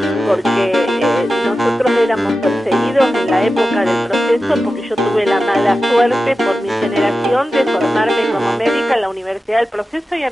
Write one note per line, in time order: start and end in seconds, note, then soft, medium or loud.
0.00 0.18 G2 medium
0.00 0.34 D4 medium
0.00 0.35 D#4 medium
0.00 0.35 G4 loud
0.17 0.35 A2 medium
0.45 0.64 A#2 loud
0.45 0.66 A#3 medium
0.45 0.66 D4 medium
0.45 0.66 G4 medium
0.45 0.65 G5 medium
0.73 1.05 A#3 medium
0.73 0.83 A#3 loud
0.73 1.05 D4 medium
0.73 1.05 G4 medium
0.88 0.97 A#3 loud
0.88 0.98 F4 medium
0.88 0.98 F5 medium
1.02 1.20 A#2 loud
1.02 1.22 D4 medium
1.02 1.22 D5 medium
1.16 1.37 A#3 medium
1.16 1.37 D4 medium
1.16 1.37 G4 medium
1.30 1.49 A#3 loud
1.30 1.40 G4 medium
1.30 1.40 G5 medium
1.44 1.76 A#3 medium
1.44 1.76 D4 medium
1.44 1.76 F4 medium
1.58 1.77 A#2 loud
1.86 2.18 A#3 medium
1.86 2.05 A#3 loud
1.86 2.19 D4 medium
1.86 2.07 F4 medium
1.86 2.19 G4 medium
1.86 2.07 F5 medium
2.15 2.33 G2 medium
2.29 2.61 A#3 medium
2.29 2.61 D4 medium
2.29 2.61 G4 medium
2.43 2.62 A2 medium
2.43 2.54 D4 medium
2.43 2.53 D5 medium
2.71 2.90 A#2 loud
2.71 2.93 A#3 medium
2.71 2.93 C4 medium
2.71 2.93 D#4 medium
2.71 2.92 G4 medium
2.71 2.92 G5 loud
3.00 3.32 A#3 medium
3.00 3.09 A#3 loud
3.00 3.32 C4 medium
3.00 3.32 D#4 medium
3.14 3.23 A#3 loud
3.14 3.25 F4 medium
3.14 3.24 F5 medium
3.28 3.47 A#2 medium
3.28 3.49 D#4 medium
3.28 3.48 D#5 medium
3.42 3.63 A#3 medium
3.42 3.64 C4 medium
3.42 3.64 D4 medium
3.56 3.75 A#3 loud
3.56 3.67 G4 medium
3.56 3.66 G5 medium
3.71 4.02 A#3 medium
3.71 4.03 C4 medium
3.71 4.03 D#4 medium
3.85 4.03 A#2 loud
4.13 4.45 A#3 medium
4.13 4.32 A#3 loud
4.13 4.45 C4 medium
4.13 4.33 C4 medium
4.13 4.45 D#4 medium
4.13 4.33 C5 medium
4.42 4.60 G2 medium
4.55 4.87 A#3 medium
4.55 4.87 C4 medium
4.55 4.87 D4 loud
4.98 5.16 A#2 loud
4.98 5.19 A#3 medium
4.98 5.19 D4 medium
4.98 5.19 G4 medium
4.98 5.18 G4 medium
4.98 5.18 G5 loud
5.26 5.58 A#3 medium
5.26 5.36 A#3 medium
5.26 5.58 D4 medium
5.26 5.58 G4 medium
5.40 5.50 A#3 medium
5.40 5.51 F4 medium
5.40 5.50 F5 medium
5.55 5.73 A#2 medium
5.55 5.75 D4 medium
5.55 5.75 D5 medium
5.68 5.90 A#3 medium
5.68 5.90 D4 medium
5.68 5.90 G4 medium
5.83 6.01 A#3 loud
5.83 5.93 G4 medium
5.83 5.93 G5 medium
5.97 6.29 A#3 medium
5.97 6.29 D4 medium
5.97 6.29 G4 medium
6.11 6.30 A#2 loud
6.39 6.71 A#3 medium
6.39 6.58 A#3 loud
6.39 6.71 D4 medium
6.39 6.60 F4 medium
6.39 6.71 G4 medium
6.39 6.59 F5 medium
6.68 6.86 A2 loud
6.82 6.96 A#3 medium
6.82 6.95 D4 medium
6.82 6.96 F4 medium
6.96 7.33 A#2 loud
6.96 7.41 D4 medium
6.96 7.41 D#4 medium
6.96 7.07 D#4 medium
6.96 7.41 G4 medium
6.96 7.06 D#5 medium
7.24 7.45 G4 medium
7.24 7.44 G5 loud
7.52 7.62 A#3 loud
7.52 7.84 D4 medium
7.52 7.84 D#4 medium
7.52 7.85 G4 medium
7.67 7.76 A#3 medium
7.67 7.77 F4 medium
7.67 7.77 F5 medium
7.81 7.99 A#2 medium
7.81 8.01 D#4 medium
7.81 8.01 D#5 medium
7.95 8.16 D4 medium
7.95 8.16 D#4 medium
7.95 8.16 G4 medium
8.09 8.39 A#3 loud
8.09 8.20 G4 medium
8.09 8.19 G5 medium
8.23 8.55 D4 medium
8.23 8.55 D#4 medium
8.23 8.55 A4 medium
8.37 8.56 A#2 loud
8.66 8.94 A#3 medium
8.66 8.94 D4 medium
8.66 8.86 D4 medium
8.66 8.94 D#4 medium
8.66 8.94 G4 medium
8.66 8.86 D5 medium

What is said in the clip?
porque eh, nosotros éramos perseguidos en la época del proceso porque yo tuve la mala suerte por mi generación de formarme como médica en la Universidad del Proceso y a